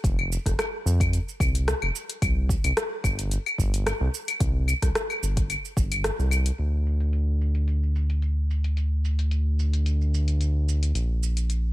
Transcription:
0.04 F1, kick, closed hi-hat, shaker
0.19 claves
0.32 shaker
0.46 F1, kick, cross-stick, closed hi-hat, shaker
0.59 cross-stick, closed hi-hat, claves, shaker
0.86 F2, shaker
1.00 kick, closed hi-hat, claves, shaker
1.13 closed hi-hat, shaker
1.29 shaker
1.40 C2, kick, claves, shaker
1.55 closed hi-hat, shaker
1.68 cross-stick, closed hi-hat, shaker
1.82 F1, claves
1.96 shaker
2.10 closed hi-hat, shaker
2.22 C2, kick, closed hi-hat, claves, shaker
2.49 kick, shaker
2.64 C2, closed hi-hat, claves, shaker
2.77 cross-stick, closed hi-hat, shaker
3.04 G1, kick, claves, shaker
3.19 closed hi-hat, shaker
3.31 closed hi-hat, shaker
3.46 claves, shaker
3.58 G1, kick, shaker
3.74 closed hi-hat, shaker
3.87 cross-stick, closed hi-hat, claves, shaker
4.01 C2
4.14 shaker
4.28 closed hi-hat, claves, shaker
4.40 C2, kick, closed hi-hat, shaker
4.68 claves, shaker
4.82 C2, kick, cross-stick, closed hi-hat, shaker
4.95 cross-stick, closed hi-hat, shaker
5.10 claves, shaker
5.23 G1, shaker
5.37 kick, closed hi-hat, shaker
5.50 closed hi-hat, claves, shaker
5.65 shaker
5.77 G1, kick, shaker
5.92 closed hi-hat, claves, shaker
6.04 cross-stick, closed hi-hat, shaker
6.19 C2, shaker
6.31 claves, shaker
6.46 closed hi-hat, shaker
6.58 D2, closed hi-hat, shaker
6.87 shaker
7.00 closed hi-hat, shaker
7.13 closed hi-hat, shaker
7.41 shaker
7.55 closed hi-hat, shaker
7.68 closed hi-hat, shaker
7.83 shaker
7.96 shaker
8.10 closed hi-hat, shaker
8.22 closed hi-hat, shaker
8.51 shaker
8.64 closed hi-hat, shaker
8.77 closed hi-hat, shaker
9.05 shaker
9.19 closed hi-hat, shaker
9.31 closed hi-hat, shaker
9.59 shaker
9.73 closed hi-hat, shaker
9.86 closed hi-hat, shaker
10.01 shaker
10.14 shaker
10.28 closed hi-hat, shaker
10.41 closed hi-hat, shaker
10.69 shaker
10.83 closed hi-hat, shaker
10.95 A#1, closed hi-hat, shaker
11.23 shaker
11.37 closed hi-hat, shaker
11.50 closed hi-hat, shaker

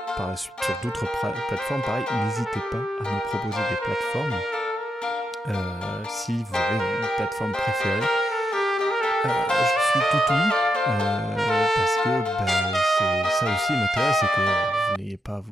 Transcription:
Already playing: A4
0.07 F4 A4 C5 F5
0.58 G4 A#4 C5 D#5 G5
0.86 A#4
1.05 G4 A#4 D#5 G5
1.34 G4 A#4 D#5 G5
1.56 G4 A#4 C5 D#5 G5
1.83 G4 A#4 D#5 G5
2.06 G4 A#4 D#5 G5
2.36 A4 A#4
2.45 A4
2.53 G4 A#4 D#5 G5
3.04 G4 A#4 D#5 G5
3.31 G4 A#4 D#5 G5
3.52 D4 A#4 D5 F5
3.56 C5
3.81 A#4
4.02 D4 A#4 D5 F5
4.30 D4 A#4 D5 F5
4.52 D4 A4 A#4 D5 F5
4.78 A#4
5.02 D4 A#4 D5 F5
5.53 D4 A#4 D5 F5
5.81 D4 A#4 D5 F5
6.04 D4 A#4 D5 F5
6.53 G4 A#4 C5 D#5 G5
6.79 A#4
7.02 G4 A#4 D#5 G5
7.30 A#4
7.53 G4 A#4 C5 D#5 G5
7.80 G4 A#4 D#5 G5
8.01 G4 A#4 D#5 G5
8.30 A4
8.52 G4 A#4 D#5 G5
8.79 G4 A#4 D#5 G5
8.91 A#4
9.01 G4 A4 A#4 D#5 G5
9.28 G4 A#4 D#5 G5
9.49 F4 A4 C5 F5
9.77 D5
9.99 F4 A4 C5 D#5 F5
10.28 F4 A4 C5 F5
10.50 F4 A4 C5 D5 F5
10.74 F4 A4 C5 F5
10.99 F4 A4 C5 F5
11.37 A#4
11.47 F4 A4 C5 F5
11.97 F4 A4 C5 F5
12.25 F4 A4 C5 F5
12.47 G4 A#4 D#5 F5 G5
12.74 D#5
12.96 G4 A#4 D#5 G5
13.23 G4 A#4 D#5 G5
13.46 G4 A#4 D#5 F5 G5
13.96 G4 A#4 D#5 G5
14.22 D5
14.46 G4 A#4 D#5 G5
14.72 D5

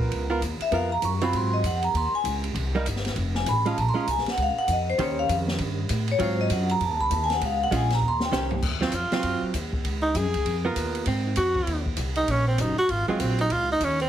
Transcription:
Already playing: A#1 B3 F4 A#4
0.11 C#2, kick, ride
0.30 B3 F4 A#4
0.41 D#2, kick, hi-hat pedal, ride
0.60 E5, muted upright bass stroke, ride
0.71 F2 B3 F4 A#4, kick, ride
0.75 F5
0.92 A#5
1.02 F#2 C#6, kick, hi-hat pedal, ride
1.21 F#3 C4 F4 B5, ride
1.32 G#2, kick, ride
1.36 C6
1.53 D#5
1.63 F2 F#5, kick, hi-hat pedal, ride
1.82 A#5, ride
1.93 D#2 C6, kick, ride
2.12 G#5, muted upright bass stroke
2.24 C#2, kick, hi-hat pedal, ride
2.44 ride
2.54 C2, kick, ride
2.75 G3 A#3 D#4
2.85 G1, kick, hi-hat pedal, ride
2.96 snare
3.05 snare, ride
3.15 F1, kick, ride
3.35 G#5, snare
3.46 A1 B5, kick, hi-hat pedal, ride
3.65 G#3 C#4 F4 A5, ride
3.77 A#1 A#5, kick, ride
3.89 C6
3.94 G#3 C#4 F4, muted upright bass stroke
4.01 A#5
4.07 C2 G#5, kick, hi-hat pedal, ride
4.18 snare
4.26 F#5, snare, ride
4.37 C#2, kick, ride
4.43 F5
4.59 F#5
4.68 F2, kick, hi-hat pedal, ride
4.73 D#5
4.90 C5
4.98 D#2 D#3 C#4 G4 C5, kick, ride
5.02 C#5
5.19 F5
5.28 F2, kick, hi-hat pedal, ride
5.48 snare
5.58 G2, kick, ride
5.89 A2, kick, hi-hat pedal, ride
6.08 C#5, ride
6.19 G#2 F#3 C4 F4, kick, ride
6.23 C5
6.41 D#5
6.50 F#2 F#5, kick, hi-hat pedal, ride
6.69 A#5, ride
6.80 F2 A5, kick, ride
6.90 D#2
6.99 C#2 B5
7.10 D#2 A5, kick, hi-hat pedal, ride
7.24 G#5
7.30 F#5, snare, ride
7.40 C#2, kick, ride
7.45 F5
7.64 F#5
7.71 A#1 G#3 C#4 F4, kick, hi-hat pedal, ride
7.76 G#5
7.90 snare, ride
7.95 A#5
8.01 D#2
8.08 C6
8.20 snare
8.25 G5
8.32 C2 D#3 C#4 G4 C5, snare, hi-hat pedal
8.51 floor tom
8.62 D#2, kick, crash
8.81 F#3 C4 F4, snare
8.92 F2 F4, kick, hi-hat pedal, ride
9.11 F#3 C4 F4, muted upright bass stroke, snare, ride
9.23 F#2, kick, ride
9.42 muted upright bass stroke
9.53 D#2, kick, hi-hat pedal, ride
9.73 kick
9.84 C#2, kick, ride
10.02 D#4
10.14 F#2 G#4, kick, hi-hat pedal, ride
10.24 F2
10.34 C#2, ride
10.45 F2, kick, ride
10.65 B3 F4 A#4
10.75 D#2, kick, hi-hat pedal, ride
10.95 ride
11.06 G#2 C4, kick, ride
11.25 D#4
11.36 F2 F#4, kick, hi-hat pedal, ride
11.55 kick
11.66 D#2, kick, ride
11.86 kick
11.97 C2, kick, hi-hat pedal, ride
12.15 D#4, ride
12.27 A#1 C#4, kick, ride
12.47 C4
12.58 F#1 D#4, kick, hi-hat pedal, ride
12.78 F#4, muted upright bass stroke
12.89 G#1 F4, kick, ride
13.08 F#3 G#3 C4 F4, muted upright bass stroke
13.19 A#1 C4, kick, hi-hat pedal, ride
13.38 D#4, ride
13.49 C#2 F4, kick, ride
13.72 D#4
13.80 D#2, kick, hi-hat pedal, ride
13.84 C#4
14.00 C4, ride

